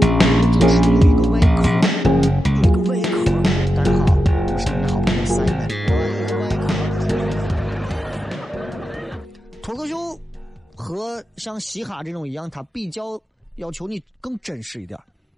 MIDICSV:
0, 0, Header, 1, 4, 480
1, 0, Start_track
1, 0, Tempo, 810811
1, 1560, Time_signature, 4, 2, 24, 8
1, 8217, End_track
2, 0, Start_track
2, 0, Title_t, "FM electric piano"
2, 0, Program_c, 0, 5
2, 0, Control_c, 0, 64, 127
2, 0, Note_on_c, 0, 53, 82
2, 0, Note_on_c, 0, 58, 71
2, 0, Note_on_c, 0, 61, 73
2, 0, Note_on_c, 0, 68, 89
2, 329, Note_off_c, 0, 53, 0
2, 332, Note_off_c, 0, 58, 0
2, 335, Note_off_c, 0, 61, 0
2, 338, Note_off_c, 0, 68, 0
2, 351, Note_on_c, 0, 53, 82
2, 357, Note_on_c, 0, 58, 73
2, 363, Note_on_c, 0, 61, 73
2, 368, Note_on_c, 0, 68, 89
2, 1180, Note_off_c, 0, 53, 0
2, 1183, Note_off_c, 0, 58, 0
2, 1186, Note_off_c, 0, 61, 0
2, 1189, Note_off_c, 0, 68, 0
2, 1207, Note_on_c, 0, 53, 84
2, 1210, Note_on_c, 0, 58, 80
2, 1213, Note_on_c, 0, 61, 79
2, 1216, Note_on_c, 0, 68, 98
2, 1302, Note_off_c, 0, 53, 0
2, 1304, Note_off_c, 0, 58, 0
2, 1305, Note_off_c, 0, 61, 0
2, 1307, Note_off_c, 0, 68, 0
2, 1326, Control_c, 0, 64, 0
2, 1437, Control_c, 0, 64, 127
2, 1550, Note_on_c, 0, 54, 81
2, 1556, Note_on_c, 0, 58, 74
2, 1562, Note_on_c, 0, 65, 75
2, 1568, Note_on_c, 0, 68, 87
2, 2249, Note_off_c, 0, 54, 0
2, 2252, Note_off_c, 0, 58, 0
2, 2255, Note_off_c, 0, 65, 0
2, 2258, Note_off_c, 0, 68, 0
2, 2271, Note_on_c, 0, 54, 78
2, 2277, Note_on_c, 0, 58, 74
2, 2282, Note_on_c, 0, 65, 75
2, 2288, Note_on_c, 0, 68, 90
2, 3100, Note_off_c, 0, 54, 0
2, 3103, Note_off_c, 0, 58, 0
2, 3106, Note_off_c, 0, 65, 0
2, 3109, Note_off_c, 0, 68, 0
2, 3127, Note_on_c, 0, 54, 86
2, 3131, Note_on_c, 0, 58, 80
2, 3133, Note_on_c, 0, 65, 78
2, 3136, Note_on_c, 0, 68, 96
2, 3222, Note_off_c, 0, 54, 0
2, 3224, Note_off_c, 0, 58, 0
2, 3225, Note_off_c, 0, 65, 0
2, 3227, Note_off_c, 0, 68, 0
2, 3249, Control_c, 0, 64, 0
2, 3363, Control_c, 0, 64, 127
2, 3472, Note_on_c, 0, 56, 80
2, 3479, Note_on_c, 0, 59, 73
2, 3483, Note_on_c, 0, 66, 74
2, 3489, Note_on_c, 0, 70, 85
2, 4170, Note_off_c, 0, 56, 0
2, 4173, Note_off_c, 0, 59, 0
2, 4175, Note_off_c, 0, 66, 0
2, 4178, Note_off_c, 0, 70, 0
2, 4192, Note_on_c, 0, 56, 76
2, 4198, Note_on_c, 0, 59, 72
2, 4204, Note_on_c, 0, 66, 69
2, 4210, Note_on_c, 0, 70, 84
2, 5021, Note_off_c, 0, 56, 0
2, 5024, Note_off_c, 0, 59, 0
2, 5027, Note_off_c, 0, 66, 0
2, 5029, Note_off_c, 0, 70, 0
2, 5046, Note_on_c, 0, 56, 88
2, 5049, Note_on_c, 0, 59, 77
2, 5052, Note_on_c, 0, 66, 74
2, 5054, Note_on_c, 0, 70, 92
2, 5142, Note_off_c, 0, 56, 0
2, 5143, Note_off_c, 0, 59, 0
2, 5145, Note_off_c, 0, 66, 0
2, 5146, Note_off_c, 0, 70, 0
2, 5390, Note_on_c, 0, 56, 80
2, 5396, Note_on_c, 0, 59, 73
2, 5402, Note_on_c, 0, 66, 69
2, 5408, Note_on_c, 0, 70, 86
2, 6089, Note_off_c, 0, 56, 0
2, 6092, Note_off_c, 0, 59, 0
2, 6095, Note_off_c, 0, 66, 0
2, 6098, Note_off_c, 0, 70, 0
2, 6111, Note_on_c, 0, 56, 75
2, 6116, Note_on_c, 0, 59, 69
2, 6122, Note_on_c, 0, 66, 70
2, 6129, Note_on_c, 0, 70, 82
2, 6940, Note_off_c, 0, 56, 0
2, 6943, Note_off_c, 0, 59, 0
2, 6946, Note_off_c, 0, 66, 0
2, 6949, Note_off_c, 0, 70, 0
2, 6965, Note_on_c, 0, 56, 81
2, 6968, Note_on_c, 0, 59, 78
2, 6970, Note_on_c, 0, 66, 77
2, 6973, Note_on_c, 0, 70, 93
2, 7061, Note_off_c, 0, 56, 0
2, 7063, Note_off_c, 0, 59, 0
2, 7064, Note_off_c, 0, 66, 0
2, 7065, Note_off_c, 0, 70, 0
2, 7328, Control_c, 0, 64, 0
2, 8217, End_track
3, 0, Start_track
3, 0, Title_t, "Slap bass"
3, 0, Program_c, 1, 36
3, 12, Note_on_c, 1, 34, 96
3, 334, Note_off_c, 1, 34, 0
3, 361, Note_on_c, 1, 34, 79
3, 813, Note_off_c, 1, 34, 0
3, 841, Note_on_c, 1, 34, 81
3, 951, Note_off_c, 1, 34, 0
3, 971, Note_on_c, 1, 34, 94
3, 1063, Note_off_c, 1, 34, 0
3, 1211, Note_on_c, 1, 30, 92
3, 1410, Note_off_c, 1, 30, 0
3, 1449, Note_on_c, 1, 37, 83
3, 1542, Note_off_c, 1, 37, 0
3, 1931, Note_on_c, 1, 30, 93
3, 2253, Note_off_c, 1, 30, 0
3, 2280, Note_on_c, 1, 30, 81
3, 2486, Note_off_c, 1, 30, 0
3, 2521, Note_on_c, 1, 30, 96
3, 2727, Note_off_c, 1, 30, 0
3, 2759, Note_on_c, 1, 30, 93
3, 3213, Note_off_c, 1, 30, 0
3, 3239, Note_on_c, 1, 32, 91
3, 3350, Note_off_c, 1, 32, 0
3, 3370, Note_on_c, 1, 44, 85
3, 3818, Note_off_c, 1, 44, 0
3, 3850, Note_on_c, 1, 32, 92
3, 4173, Note_off_c, 1, 32, 0
3, 4199, Note_on_c, 1, 32, 77
3, 4653, Note_off_c, 1, 32, 0
3, 4680, Note_on_c, 1, 32, 84
3, 4791, Note_off_c, 1, 32, 0
3, 4809, Note_on_c, 1, 32, 95
3, 4902, Note_off_c, 1, 32, 0
3, 5050, Note_on_c, 1, 30, 87
3, 5250, Note_off_c, 1, 30, 0
3, 5290, Note_on_c, 1, 30, 81
3, 5383, Note_off_c, 1, 30, 0
3, 5772, Note_on_c, 1, 32, 90
3, 6093, Note_off_c, 1, 32, 0
3, 6121, Note_on_c, 1, 32, 76
3, 6327, Note_off_c, 1, 32, 0
3, 6600, Note_on_c, 1, 32, 88
3, 7179, Note_off_c, 1, 32, 0
3, 8217, End_track
4, 0, Start_track
4, 0, Title_t, "Drums"
4, 12, Note_on_c, 9, 42, 56
4, 71, Note_off_c, 9, 42, 0
4, 121, Note_on_c, 9, 38, 113
4, 121, Note_on_c, 9, 42, 53
4, 180, Note_off_c, 9, 38, 0
4, 180, Note_off_c, 9, 42, 0
4, 252, Note_on_c, 9, 42, 27
4, 311, Note_off_c, 9, 42, 0
4, 360, Note_on_c, 9, 42, 93
4, 420, Note_off_c, 9, 42, 0
4, 492, Note_on_c, 9, 42, 53
4, 551, Note_off_c, 9, 42, 0
4, 601, Note_on_c, 9, 36, 115
4, 601, Note_on_c, 9, 42, 53
4, 660, Note_off_c, 9, 36, 0
4, 660, Note_off_c, 9, 42, 0
4, 732, Note_on_c, 9, 42, 26
4, 791, Note_off_c, 9, 42, 0
4, 841, Note_on_c, 9, 36, 97
4, 841, Note_on_c, 9, 42, 95
4, 900, Note_off_c, 9, 36, 0
4, 900, Note_off_c, 9, 42, 0
4, 971, Note_on_c, 9, 42, 53
4, 1031, Note_off_c, 9, 42, 0
4, 1080, Note_on_c, 9, 38, 112
4, 1080, Note_on_c, 9, 42, 53
4, 1139, Note_off_c, 9, 38, 0
4, 1139, Note_off_c, 9, 42, 0
4, 1212, Note_on_c, 9, 42, 27
4, 1271, Note_off_c, 9, 42, 0
4, 1320, Note_on_c, 9, 42, 94
4, 1379, Note_off_c, 9, 42, 0
4, 1450, Note_on_c, 9, 42, 54
4, 1510, Note_off_c, 9, 42, 0
4, 1560, Note_on_c, 9, 42, 51
4, 1561, Note_on_c, 9, 36, 117
4, 1620, Note_off_c, 9, 36, 0
4, 1620, Note_off_c, 9, 42, 0
4, 1691, Note_on_c, 9, 42, 26
4, 1751, Note_off_c, 9, 42, 0
4, 1800, Note_on_c, 9, 38, 60
4, 1800, Note_on_c, 9, 42, 93
4, 1860, Note_off_c, 9, 38, 0
4, 1860, Note_off_c, 9, 42, 0
4, 1932, Note_on_c, 9, 42, 59
4, 1991, Note_off_c, 9, 42, 0
4, 2040, Note_on_c, 9, 38, 117
4, 2040, Note_on_c, 9, 42, 52
4, 2099, Note_off_c, 9, 38, 0
4, 2099, Note_off_c, 9, 42, 0
4, 2171, Note_on_c, 9, 42, 25
4, 2230, Note_off_c, 9, 42, 0
4, 2280, Note_on_c, 9, 42, 89
4, 2340, Note_off_c, 9, 42, 0
4, 2411, Note_on_c, 9, 36, 101
4, 2412, Note_on_c, 9, 42, 52
4, 2471, Note_off_c, 9, 36, 0
4, 2471, Note_off_c, 9, 42, 0
4, 2521, Note_on_c, 9, 36, 116
4, 2522, Note_on_c, 9, 42, 53
4, 2580, Note_off_c, 9, 36, 0
4, 2581, Note_off_c, 9, 42, 0
4, 2652, Note_on_c, 9, 42, 26
4, 2712, Note_off_c, 9, 42, 0
4, 2762, Note_on_c, 9, 42, 94
4, 2821, Note_off_c, 9, 42, 0
4, 2892, Note_on_c, 9, 42, 52
4, 2952, Note_off_c, 9, 42, 0
4, 3002, Note_on_c, 9, 38, 116
4, 3002, Note_on_c, 9, 42, 52
4, 3062, Note_off_c, 9, 38, 0
4, 3062, Note_off_c, 9, 42, 0
4, 3133, Note_on_c, 9, 42, 27
4, 3192, Note_off_c, 9, 42, 0
4, 3242, Note_on_c, 9, 42, 93
4, 3301, Note_off_c, 9, 42, 0
4, 3372, Note_on_c, 9, 42, 51
4, 3431, Note_off_c, 9, 42, 0
4, 3480, Note_on_c, 9, 36, 117
4, 3481, Note_on_c, 9, 42, 48
4, 3540, Note_off_c, 9, 36, 0
4, 3541, Note_off_c, 9, 42, 0
4, 3613, Note_on_c, 9, 42, 24
4, 3672, Note_off_c, 9, 42, 0
4, 3720, Note_on_c, 9, 42, 89
4, 3780, Note_off_c, 9, 42, 0
4, 3851, Note_on_c, 9, 42, 54
4, 3910, Note_off_c, 9, 42, 0
4, 3960, Note_on_c, 9, 38, 122
4, 3960, Note_on_c, 9, 42, 49
4, 4019, Note_off_c, 9, 38, 0
4, 4019, Note_off_c, 9, 42, 0
4, 4092, Note_on_c, 9, 42, 24
4, 4151, Note_off_c, 9, 42, 0
4, 4200, Note_on_c, 9, 42, 88
4, 4259, Note_off_c, 9, 42, 0
4, 4331, Note_on_c, 9, 42, 50
4, 4390, Note_off_c, 9, 42, 0
4, 4440, Note_on_c, 9, 36, 117
4, 4440, Note_on_c, 9, 42, 50
4, 4499, Note_off_c, 9, 42, 0
4, 4500, Note_off_c, 9, 36, 0
4, 4571, Note_on_c, 9, 42, 24
4, 4631, Note_off_c, 9, 42, 0
4, 4680, Note_on_c, 9, 36, 104
4, 4681, Note_on_c, 9, 42, 91
4, 4739, Note_off_c, 9, 36, 0
4, 4740, Note_off_c, 9, 42, 0
4, 4812, Note_on_c, 9, 42, 51
4, 4871, Note_off_c, 9, 42, 0
4, 4921, Note_on_c, 9, 38, 119
4, 4921, Note_on_c, 9, 42, 52
4, 4980, Note_off_c, 9, 38, 0
4, 4980, Note_off_c, 9, 42, 0
4, 5052, Note_on_c, 9, 42, 26
4, 5111, Note_off_c, 9, 42, 0
4, 5161, Note_on_c, 9, 42, 91
4, 5220, Note_off_c, 9, 42, 0
4, 5292, Note_on_c, 9, 42, 52
4, 5351, Note_off_c, 9, 42, 0
4, 5400, Note_on_c, 9, 36, 107
4, 5401, Note_on_c, 9, 42, 47
4, 5459, Note_off_c, 9, 36, 0
4, 5461, Note_off_c, 9, 42, 0
4, 5532, Note_on_c, 9, 42, 22
4, 5591, Note_off_c, 9, 42, 0
4, 5641, Note_on_c, 9, 38, 56
4, 5641, Note_on_c, 9, 42, 83
4, 5700, Note_off_c, 9, 38, 0
4, 5700, Note_off_c, 9, 42, 0
4, 5772, Note_on_c, 9, 42, 54
4, 5831, Note_off_c, 9, 42, 0
4, 5881, Note_on_c, 9, 38, 113
4, 5881, Note_on_c, 9, 42, 47
4, 5940, Note_off_c, 9, 38, 0
4, 5940, Note_off_c, 9, 42, 0
4, 6011, Note_on_c, 9, 42, 24
4, 6071, Note_off_c, 9, 42, 0
4, 6121, Note_on_c, 9, 42, 84
4, 6180, Note_off_c, 9, 42, 0
4, 6251, Note_on_c, 9, 36, 102
4, 6252, Note_on_c, 9, 42, 46
4, 6311, Note_off_c, 9, 36, 0
4, 6311, Note_off_c, 9, 42, 0
4, 6361, Note_on_c, 9, 36, 110
4, 6361, Note_on_c, 9, 42, 48
4, 6420, Note_off_c, 9, 36, 0
4, 6420, Note_off_c, 9, 42, 0
4, 6493, Note_on_c, 9, 42, 23
4, 6552, Note_off_c, 9, 42, 0
4, 6601, Note_on_c, 9, 42, 87
4, 6660, Note_off_c, 9, 42, 0
4, 6732, Note_on_c, 9, 42, 46
4, 6791, Note_off_c, 9, 42, 0
4, 6841, Note_on_c, 9, 38, 114
4, 6841, Note_on_c, 9, 42, 49
4, 6900, Note_off_c, 9, 38, 0
4, 6900, Note_off_c, 9, 42, 0
4, 6972, Note_on_c, 9, 42, 24
4, 7031, Note_off_c, 9, 42, 0
4, 7081, Note_on_c, 9, 36, 59
4, 7082, Note_on_c, 9, 42, 84
4, 7140, Note_off_c, 9, 36, 0
4, 7141, Note_off_c, 9, 42, 0
4, 7213, Note_on_c, 9, 42, 47
4, 7272, Note_off_c, 9, 42, 0
4, 8217, End_track
0, 0, End_of_file